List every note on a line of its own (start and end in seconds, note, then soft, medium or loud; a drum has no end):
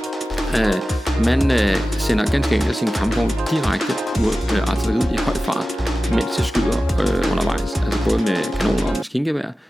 0.01 0.61 D#4 medium
0.01 0.62 F#4 medium
0.01 0.62 A#4 medium
0.01 closed hi-hat loud
0.01 closed hi-hat medium
0.06 0.63 C5 medium
0.13 snare medium
0.13 closed hi-hat soft
0.21 snare soft
0.21 closed hi-hat medium
0.21 cabasa medium
0.30 0.71 D#1 medium
0.30 snare soft
0.38 snare loud
0.38 closed hi-hat medium
0.47 snare medium
0.55 snare medium
0.55 closed hi-hat medium
0.55 cabasa medium
0.63 0.87 D#4 loud
0.63 0.87 F#4 medium
0.63 0.88 A#4 medium
0.63 0.88 C5 loud
0.63 closed hi-hat soft
0.72 closed hi-hat medium
0.81 snare soft
0.88 0.96 D#4 medium
0.88 0.96 F#4 medium
0.88 0.96 A#4 medium
0.88 0.97 C5 medium
0.88 kick loud
0.88 snare soft
0.88 closed hi-hat medium
0.88 open hi-hat medium
0.88 cabasa medium
1.06 1.25 C2 loud
1.06 snare loud
1.06 closed hi-hat medium
1.14 1.37 D#4 loud
1.14 1.39 F#4 medium
1.14 1.39 A#4 medium
1.14 1.39 D#5 loud
1.24 1.34 D#2 medium
1.24 snare soft
1.24 closed hi-hat medium
1.24 cabasa medium
1.33 1.40 C2 loud
1.38 1.66 C#2 loud
1.38 1.98 D#4 medium
1.38 1.99 F4 medium
1.38 2.00 G#4 medium
1.38 kick loud
1.38 closed hi-hat medium
1.44 2.01 C5 loud
1.50 snare soft
1.50 closed hi-hat soft
1.58 snare soft
1.58 closed hi-hat medium
1.58 cabasa medium
1.67 2.08 G#1 medium
1.67 closed hi-hat soft
1.75 snare loud
1.75 closed hi-hat loud
1.75 closed hi-hat medium
1.92 snare medium
1.92 closed hi-hat medium
1.92 cabasa medium
2.00 2.23 D#4 medium
2.00 2.24 F4 medium
2.00 2.25 G#4 medium
2.00 2.25 A#4 medium
2.00 closed hi-hat soft
2.09 2.18 G#1 medium
2.09 closed hi-hat loud
2.09 closed hi-hat medium
2.24 2.60 C#2 medium
2.24 2.74 D#4 medium
2.24 2.76 F4 medium
2.24 2.77 G#4 medium
2.24 kick loud
2.24 snare soft
2.24 closed hi-hat medium
2.24 cabasa medium
2.29 2.77 C#5 medium
2.44 snare loud
2.44 closed hi-hat medium
2.44 closed hi-hat loud
2.53 snare medium
2.61 2.69 C#2 loud
2.61 snare loud
2.61 closed hi-hat medium
2.61 cabasa medium
2.70 snare soft
2.75 3.35 D#4 medium
2.75 3.36 F4 medium
2.75 3.37 G#4 medium
2.75 closed hi-hat medium
2.75 closed hi-hat loud
2.81 3.38 C5 medium
2.87 snare loud
2.87 closed hi-hat medium
2.87 closed hi-hat soft
2.95 kick medium
2.95 snare loud
2.95 snare soft
2.95 closed hi-hat medium
2.95 cabasa medium
3.04 3.45 G#1 medium
3.04 cabasa soft
3.12 snare loud
3.12 closed hi-hat loud
3.12 closed hi-hat medium
3.29 snare medium
3.29 closed hi-hat medium
3.29 cabasa medium
3.37 3.61 D#4 loud
3.37 3.61 F4 medium
3.37 3.62 G#4 medium
3.37 3.62 C5 loud
3.37 closed hi-hat soft
3.46 snare loud
3.46 closed hi-hat medium
3.46 closed hi-hat loud
3.56 snare medium
3.56 closed hi-hat soft
3.64 3.72 G#1 medium
3.64 kick loud
3.64 snare loud
3.64 snare soft
3.64 closed hi-hat medium
3.64 cabasa medium
3.73 snare medium
3.73 cabasa soft
3.81 snare soft
3.81 snare loud
3.81 closed hi-hat medium
3.81 closed hi-hat loud
3.88 3.95 D#4 medium
3.88 3.96 F4 medium
3.88 3.96 G#4 medium
3.88 3.97 C5 loud
3.88 snare loud
3.88 closed hi-hat medium
3.88 cabasa soft
3.96 4.04 D#4 loud
3.96 4.05 F4 medium
3.96 4.06 G#4 medium
3.96 4.06 C5 loud
3.96 snare medium
3.96 closed hi-hat medium
3.96 cabasa medium
4.06 4.12 D#4 medium
4.06 4.13 F4 medium
4.06 4.13 G#4 medium
4.06 4.14 C5 medium
4.06 snare soft
4.06 closed hi-hat medium
4.12 4.40 D#1 loud
4.12 4.72 C#4 medium
4.12 4.73 F4 medium
4.12 4.74 F#4 medium
4.12 kick loud
4.12 closed hi-hat medium
4.12 closed hi-hat loud
4.12 crash medium
4.18 4.75 A#4 medium
4.24 snare soft
4.24 closed hi-hat soft
4.32 snare soft
4.32 closed hi-hat medium
4.32 cabasa medium
4.41 4.82 A#1 medium
4.41 closed hi-hat soft
4.49 snare loud
4.49 closed hi-hat medium
4.49 closed hi-hat loud
4.66 snare medium
4.66 closed hi-hat medium
4.66 cabasa medium
4.74 4.97 C#4 medium
4.74 4.99 F4 medium
4.74 4.99 F#4 medium
4.74 5.00 G#4 medium
4.74 closed hi-hat soft
4.84 4.92 A#1 medium
4.84 closed hi-hat medium
4.84 closed hi-hat loud
4.98 5.34 D#1 loud
4.98 5.48 C#4 medium
4.98 5.50 F4 medium
4.98 5.51 F#4 medium
4.98 kick loud
4.98 snare soft
4.98 closed hi-hat medium
4.98 cabasa medium
5.03 5.52 C5 medium
5.18 snare loud
5.18 closed hi-hat medium
5.18 closed hi-hat loud
5.27 snare medium
5.35 5.43 D#1 loud
5.35 snare soft
5.35 closed hi-hat medium
5.35 cabasa medium
5.44 snare soft
5.44 closed hi-hat soft
5.50 6.09 C#4 medium
5.50 6.10 F4 medium
5.50 6.11 F#4 medium
5.50 closed hi-hat medium
5.55 6.12 A#4 medium
5.61 snare medium
5.61 closed hi-hat soft
5.69 snare soft
5.69 closed hi-hat medium
5.69 cabasa medium
5.78 6.20 A#1 medium
5.78 snare soft
5.87 snare loud
5.87 closed hi-hat medium
5.96 snare medium
6.04 snare medium
6.04 closed hi-hat medium
6.04 cabasa medium
6.11 6.35 C#4 loud
6.11 6.36 F4 medium
6.11 6.36 F#4 medium
6.11 6.37 A#4 loud
6.11 closed hi-hat soft
6.21 closed hi-hat medium
6.30 snare soft
6.37 6.44 C#4 medium
6.37 6.45 F4 medium
6.37 6.45 F#4 medium
6.37 6.45 A#4 medium
6.37 kick loud
6.37 snare soft
6.37 closed hi-hat medium
6.37 open hi-hat medium
6.37 cabasa medium
6.55 6.74 F#1 loud
6.55 snare loud
6.55 closed hi-hat medium
6.63 6.85 C#4 medium
6.63 6.87 F4 medium
6.63 6.88 G#4 medium
6.63 6.88 C#5 loud
6.72 6.82 A#1 medium
6.72 snare soft
6.72 closed hi-hat medium
6.72 cabasa medium
6.81 6.88 D#2 loud
6.87 7.14 A#1 loud
6.87 7.46 C#4 medium
6.87 7.47 F4 medium
6.87 7.48 G#4 medium
6.87 kick loud
6.87 closed hi-hat medium
6.92 7.49 C5 loud
6.98 snare soft
6.98 closed hi-hat soft
7.06 snare soft
7.06 closed hi-hat medium
7.06 cabasa medium
7.15 7.57 F1 medium
7.15 closed hi-hat soft
7.23 snare loud
7.23 closed hi-hat medium
7.41 snare medium
7.41 closed hi-hat medium
7.41 cabasa medium
7.49 7.71 C#4 medium
7.49 7.73 F4 medium
7.49 7.73 G#4 medium
7.49 7.74 A#4 medium
7.49 closed hi-hat soft
7.58 7.66 F1 medium
7.58 closed hi-hat medium
7.73 8.08 A#1 loud
7.73 8.23 C#4 medium
7.73 8.24 F4 medium
7.73 8.25 G#4 medium
7.73 kick loud
7.73 snare soft
7.73 closed hi-hat medium
7.73 cabasa medium
7.78 8.26 C#5 medium
7.92 snare loud
7.92 closed hi-hat medium
8.01 snare medium
8.09 8.18 A#1 loud
8.09 snare soft
8.09 closed hi-hat medium
8.09 cabasa medium
8.18 snare soft
8.18 closed hi-hat soft
8.24 8.84 C#4 medium
8.24 8.84 F4 medium
8.24 8.85 G#4 medium
8.24 closed hi-hat medium
8.29 8.86 C5 medium
8.35 snare medium
8.35 closed hi-hat soft
8.44 snare soft
8.44 closed hi-hat medium
8.44 cabasa medium
8.52 8.94 F1 medium
8.52 snare soft
8.61 snare loud
8.61 closed hi-hat medium
8.70 snare medium
8.78 snare medium
8.78 closed hi-hat medium
8.78 cabasa medium
8.86 9.03 C#4 loud
8.86 9.03 F4 medium
8.86 9.03 G#4 medium
8.86 9.03 C5 loud
8.86 closed hi-hat soft
8.95 closed hi-hat medium